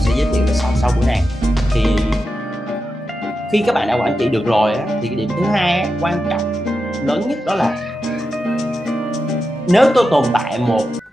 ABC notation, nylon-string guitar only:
X:1
M:4/4
L:1/16
Q:"Swing 16ths" 1/4=109
K:Fdor
V:1 name="Nylon-string guitar"
[B,CEGc]3 [B,DEGd] z3 [B,DEGc] z2 [B,DEGc] z2 [B,CEGB]3 | [A,DFGc]3 [A,DFGd] z3 [A,DFGc] z2 [A,DFGc]3 [A,DFGd]3 | [A,DFGc]3 [A,DFGd] z3 [A,DFGc] z2 [A,DFGc]3 [A,DFGd]3 | [B,DEGc]3 [B,DEGd] z3 [B,DEGc] z2 [B,DEGc]3 [B,CEGe]3 |
[B,DEGc]3 [B,DEGd] z3 [B,DEGc] z2 [B,DEGc] z2 [B,DEGB]3 |]